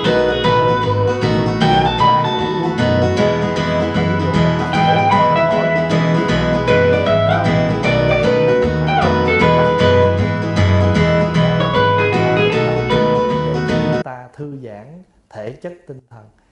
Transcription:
X:1
M:4/4
L:1/8
Q:"Swing" 1/4=154
K:E
V:1 name="Clean electric guitar"
B G B4 z2 | =g a b a4- a | z8 | =g g b e4- e- |
e z B =d e =g3 | =d d B2 z =g B A | B2 B z4 z | z3 c B G F G |
A2 B3 z3 |]
V:2 name="Steel-string acoustic guitar"
[B,,D,A,B,F] [A,B,F] [B,,D,A,B,F] [A,B,F] [D,A,B,F] [A,B,F] [B,,D,A,B,F] [A,B,F] | [B,,D,A,B,F] [A,B,F] [B,,D,A,B,F] [A,B,F] [D,A,B,F] [A,B,F] [B,,D,A,B,F] [A,B,F] | [E,,B,,E,G,B,E] [E,G,B,E] [E,,B,,E,G,B,E] [E,G,B,E] [E,G,B,E] [E,G,B,E] [E,,B,,E,G,B,E] [E,G,B,E] | [E,,B,,E,G,B,E] [E,G,B,E] [E,,B,,E,G,B,E] [E,G,B,E] [E,G,B,E] [E,G,B,E] [E,,B,,E,G,B,E] [E,G,B,E] |
[E,,B,,E,G,B,E] [E,G,B,E] [E,,B,,E,G,B,E] [E,G,B,E] [E,G,B,E] [E,G,B,E] [E,,B,,E,G,B,E] [E,G,B,E] | [B,,D,A,B,F] [A,B,F] [B,,D,A,B,F] [A,B,F] [D,A,B,F] [A,B,F] [B,,D,A,B,F] [A,B,F] | [E,,B,,E,G,B,E] [E,G,B,E] [E,,B,,E,G,B,E] [E,G,B,E] [E,G,B,E] [E,G,B,E] [E,,B,,E,G,B,E] [E,G,B,E] | [E,,B,,E,G,B,E] [E,G,B,E] [E,,B,,E,G,B,E] [E,G,B,E] [E,G,B,E] [E,G,B,E] [E,,B,,E,G,B,E] [E,G,B,E] |
[B,,D,A,B,F] [A,B,F] [B,,D,A,B,F] [A,B,F] [D,A,B,F] [A,B,F] [B,,D,A,B,F] [A,B,F] |]
V:3 name="Upright bass" clef=bass
B,,,2 A,,,2 G,,, z A,,,2 | B,,,2 C,,2 D,,2 F,,2 | E,,2 =F,,2 ^F,,2 E,,2 | G,,2 D,,2 E,,2 C,,2 |
B,,,2 F,,,2 G,,,2 A,,,2 | B,,,2 C,,2 D,,2 =F,,2 | E,,2 F,,2 G,,2 F,,2 | E,,2 B,,,2 G,,,2 A,,,2 |
B,,,2 C,,2 D,,2 E,,2 |]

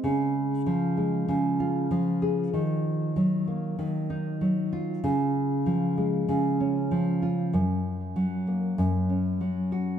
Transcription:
X:1
M:4/4
L:1/8
Q:"Swing 16ths" 1/4=96
K:Db
V:1 name="Nylon-string guitar" clef=bass
D,2 F, A, D, F F, A | E,2 G, B, E, E G, F | D,2 F, A, D, D F, F | G,,2 G, B, G,, D G, G |]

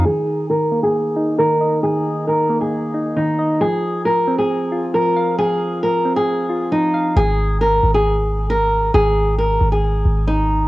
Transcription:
X:1
M:4/4
L:1/16
Q:1/4=135
K:Ab
V:1 name="Nylon-string guitar"
A4 B3 A4- A B4 | A4 B3 A4- A E4 | A4 B3 A4- A B4 | A4 B3 A4- A E4 |
A4 B3 A4- A B4 | A4 B3 A4- A E4 |]
V:2 name="Synth keys" clef=bass
E,4 E,2 B,4 E2 E,2 e2 | E,4 E,2 B,4 E2 E,2 e2 | F,4 F,2 C4 F2 F,2 f2 | F,4 F,2 C4 F2 F,2 f2 |
z16 | z16 |]
V:3 name="808-style bass" clef=bass
z16 | z16 | z16 | z16 |
A,,,6 A,,,8- A,,,2 | A,,,6 A,,,4 A,,,6 |]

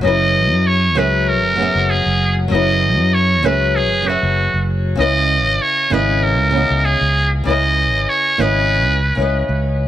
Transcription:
X:1
M:4/4
L:1/16
Q:"Swing 16ths" 1/4=97
K:F#mix
V:1 name="Muted trumpet"
d4 c2 B2 A4 G3 z | d4 c2 B2 G2 F4 z2 | d4 c2 B2 A4 G3 z | d4 c2 B8 z2 |]
V:2 name="Nylon-string guitar"
[F,CEGB]6 [F,CGBe]4 [F,B,CGe]6 | [F,CEGB]6 [F,CGBe]4 [F,CGBe]6 | [C,CEBd]6 [C,CEBd]4 [C,B,CEd]6 | [C,CEBd]6 [C,CEBd]4 z [C,CEBd]4- [C,CEBd] |]
V:3 name="Fretless electric bass" clef=bass
F,,,3 F,,3 C,,3 F,,,2 F,,,2 F,,,3 | F,,,3 F,,3 C,,3 F,,,2 F,,,2 F,,,3 | C,,3 G,,, z2 G,,,3 C,,2 C,,2 C,,3 | C,,3 G,,, z2 G,,,3 C,,2 C,,2 C,,3 |]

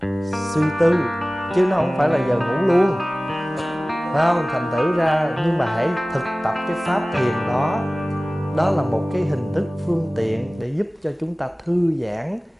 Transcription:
X:1
M:3/4
L:1/8
Q:1/4=101
K:Gm
V:1 name="Clean electric guitar"
G,, B, D B, D G, | C, G, E G, E E, | E, B, E B, E E, | F, A, C A, C F, |
[G,,D,G,B,DG]6- | [G,,D,G,B,DG]6 |]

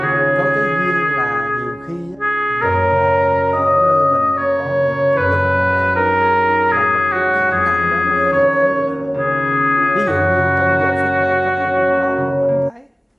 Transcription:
X:1
M:3/4
L:1/8
Q:1/4=70
K:F#
V:1 name="Oboe"
G4 z G | A2 d2 c2 | B2 A2 G F | G2 c z G2 |
F4- F z |]
V:2 name="Harp"
[C,,CEG]6 | (3F,, C, A, (3C F C (3A, C, A, | (3F,, F, G, (3D G D (3G, F, G, | (3E,, G, [CG] (3D,, A, [CF] (3C,, B, [CE] |
(3F,, C, A, (3C F C (3A, C, A, |]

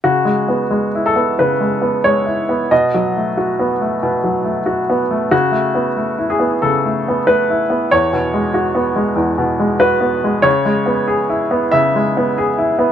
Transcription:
X:1
M:4/4
L:1/8
Q:1/4=93
K:C#m
V:1 name="Upright piano"
F3 A B2 c2 | d6- d z | F3 G A2 B2 | c6 B2 |
c4 e4 |]
V:2 name="Upright piano"
(3C, G, B, (3G, E B, (3C, G, B, (3G, E B, | (3B,, F, A, (3F B, A, (3B,, F, A, (3F B, A, | (3C, A, B, (3A, E B, (3C, A, B, (3A, E B, | (3E,, B,, G, (3F B, G, (3E,, B,, G, (3F B, G, |
(3C, G, B, (3G E B, (3C, G, B, (3G E B, |]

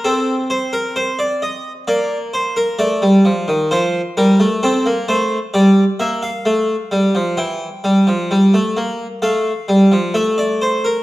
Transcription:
X:1
M:4/4
L:1/16
Q:1/4=65
K:Fmix
V:1 name="Harpsichord"
A2 c B c d e2 d2 c B d4 | c2 B2 A2 c2 d2 =e f4- f | g8 f4 =e d c B |]
V:2 name="Harpsichord" clef=bass
C8 B,4 A, G, F, E, | F,2 G, A, C B, A,2 G,2 B,2 A,2 G, F, | =E,2 G, F, G, A, B,2 A,2 G, F, A,4 |]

